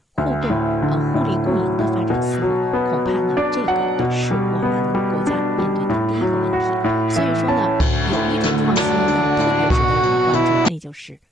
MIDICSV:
0, 0, Header, 1, 5, 480
1, 0, Start_track
1, 0, Key_signature, 2, "major"
1, 0, Tempo, 634249
1, 138, Time_signature, 6, 3, 24, 8
1, 8086, End_track
2, 0, Start_track
2, 0, Title_t, "Tenor saxophone"
2, 0, Program_c, 0, 66
2, 6625, Note_on_c, 0, 62, 61
2, 7313, Note_off_c, 0, 62, 0
2, 7344, Note_on_c, 0, 66, 69
2, 7829, Note_on_c, 0, 64, 62
2, 7840, Note_off_c, 0, 66, 0
2, 8074, Note_off_c, 0, 64, 0
2, 8086, End_track
3, 0, Start_track
3, 0, Title_t, "String section"
3, 0, Program_c, 1, 48
3, 5901, Note_on_c, 1, 57, 50
3, 5902, Note_on_c, 1, 66, 62
3, 5903, Note_on_c, 1, 50, 49
3, 5904, Note_on_c, 1, 38, 55
3, 7327, Note_off_c, 1, 57, 0
3, 7328, Note_off_c, 1, 50, 0
3, 7329, Note_off_c, 1, 38, 0
3, 7345, Note_on_c, 1, 59, 52
3, 7346, Note_on_c, 1, 62, 55
3, 7349, Note_on_c, 1, 47, 57
3, 8086, Note_off_c, 1, 47, 0
3, 8086, Note_off_c, 1, 59, 0
3, 8086, Note_off_c, 1, 62, 0
3, 8086, Note_off_c, 1, 66, 0
3, 8086, End_track
4, 0, Start_track
4, 0, Title_t, "Upright piano"
4, 0, Program_c, 2, 0
4, 134, Note_on_c, 2, 38, 36
4, 298, Control_c, 2, 64, 127
4, 376, Note_on_c, 2, 45, 31
4, 624, Note_on_c, 2, 50, 31
4, 852, Note_off_c, 2, 45, 0
4, 864, Note_on_c, 2, 45, 29
4, 1105, Note_on_c, 2, 54, 31
4, 1341, Note_off_c, 2, 45, 0
4, 1352, Note_on_c, 2, 45, 29
4, 1555, Note_off_c, 2, 38, 0
4, 1559, Note_off_c, 2, 50, 0
4, 1573, Note_off_c, 2, 54, 0
4, 1583, Note_off_c, 2, 45, 0
4, 1589, Note_on_c, 2, 47, 37
4, 1599, Control_c, 2, 64, 0
4, 1731, Control_c, 2, 64, 127
4, 1831, Note_on_c, 2, 54, 33
4, 2068, Note_on_c, 2, 59, 33
4, 2299, Note_off_c, 2, 54, 0
4, 2310, Note_on_c, 2, 54, 34
4, 2549, Note_on_c, 2, 74, 42
4, 2551, Note_on_c, 2, 62, 34
4, 2770, Note_off_c, 2, 74, 0
4, 2772, Note_off_c, 2, 54, 0
4, 2783, Note_on_c, 2, 54, 30
4, 2785, Note_on_c, 2, 78, 42
4, 2995, Note_off_c, 2, 47, 0
4, 2996, Note_off_c, 2, 59, 0
4, 3008, Note_off_c, 2, 78, 0
4, 3013, Note_off_c, 2, 62, 0
4, 3016, Note_off_c, 2, 54, 0
4, 3022, Note_on_c, 2, 47, 39
4, 3034, Control_c, 2, 64, 0
4, 3166, Control_c, 2, 64, 127
4, 3262, Note_on_c, 2, 55, 32
4, 3500, Note_on_c, 2, 59, 36
4, 3731, Note_off_c, 2, 55, 0
4, 3742, Note_on_c, 2, 55, 35
4, 3986, Note_on_c, 2, 62, 35
4, 4216, Note_off_c, 2, 55, 0
4, 4227, Note_on_c, 2, 55, 32
4, 4429, Note_off_c, 2, 47, 0
4, 4430, Note_off_c, 2, 59, 0
4, 4448, Note_off_c, 2, 62, 0
4, 4456, Note_off_c, 2, 55, 0
4, 4461, Note_on_c, 2, 45, 41
4, 4470, Control_c, 2, 64, 0
4, 4621, Control_c, 2, 64, 127
4, 4700, Note_on_c, 2, 54, 38
4, 4941, Note_on_c, 2, 66, 38
4, 5158, Note_off_c, 2, 45, 0
4, 5165, Note_off_c, 2, 54, 0
4, 5173, Note_off_c, 2, 66, 0
4, 5179, Note_on_c, 2, 45, 47
4, 5189, Control_c, 2, 64, 0
4, 5342, Control_c, 2, 64, 127
4, 5420, Note_on_c, 2, 76, 46
4, 5422, Note_on_c, 2, 52, 36
4, 5644, Note_off_c, 2, 76, 0
4, 5663, Note_on_c, 2, 81, 42
4, 5665, Note_on_c, 2, 61, 38
4, 5881, Note_off_c, 2, 45, 0
4, 5887, Note_off_c, 2, 81, 0
4, 5889, Note_off_c, 2, 52, 0
4, 5897, Note_off_c, 2, 61, 0
4, 5901, Note_on_c, 2, 38, 45
4, 5912, Control_c, 2, 64, 0
4, 6054, Control_c, 2, 64, 127
4, 6143, Note_on_c, 2, 45, 40
4, 6389, Note_on_c, 2, 50, 39
4, 6629, Note_on_c, 2, 54, 39
4, 6861, Note_off_c, 2, 50, 0
4, 6872, Note_on_c, 2, 50, 39
4, 7074, Note_off_c, 2, 45, 0
4, 7104, Note_on_c, 2, 45, 36
4, 7311, Note_off_c, 2, 38, 0
4, 7324, Note_off_c, 2, 54, 0
4, 7332, Note_off_c, 2, 50, 0
4, 7336, Note_off_c, 2, 45, 0
4, 7348, Note_on_c, 2, 47, 48
4, 7353, Control_c, 2, 64, 0
4, 7478, Control_c, 2, 64, 127
4, 7587, Note_on_c, 2, 54, 37
4, 7811, Note_off_c, 2, 47, 0
4, 7822, Note_on_c, 2, 47, 43
4, 8046, Note_off_c, 2, 54, 0
4, 8057, Note_on_c, 2, 54, 41
4, 8086, Note_off_c, 2, 47, 0
4, 8086, Note_off_c, 2, 54, 0
4, 8086, End_track
5, 0, Start_track
5, 0, Title_t, "Drums"
5, 5902, Note_on_c, 9, 49, 63
5, 5904, Note_on_c, 9, 36, 78
5, 5978, Note_off_c, 9, 49, 0
5, 5980, Note_off_c, 9, 36, 0
5, 6151, Note_on_c, 9, 42, 36
5, 6226, Note_off_c, 9, 42, 0
5, 6381, Note_on_c, 9, 42, 55
5, 6396, Note_on_c, 9, 38, 24
5, 6456, Note_off_c, 9, 42, 0
5, 6471, Note_off_c, 9, 38, 0
5, 6625, Note_on_c, 9, 42, 61
5, 6637, Note_on_c, 9, 38, 82
5, 6701, Note_off_c, 9, 42, 0
5, 6712, Note_off_c, 9, 38, 0
5, 6867, Note_on_c, 9, 42, 41
5, 6943, Note_off_c, 9, 42, 0
5, 7109, Note_on_c, 9, 42, 52
5, 7185, Note_off_c, 9, 42, 0
5, 7344, Note_on_c, 9, 36, 78
5, 7346, Note_on_c, 9, 42, 69
5, 7420, Note_off_c, 9, 36, 0
5, 7421, Note_off_c, 9, 42, 0
5, 7590, Note_on_c, 9, 42, 38
5, 7666, Note_off_c, 9, 42, 0
5, 7819, Note_on_c, 9, 42, 56
5, 7894, Note_off_c, 9, 42, 0
5, 8058, Note_on_c, 9, 42, 62
5, 8086, Note_off_c, 9, 42, 0
5, 8086, End_track
0, 0, End_of_file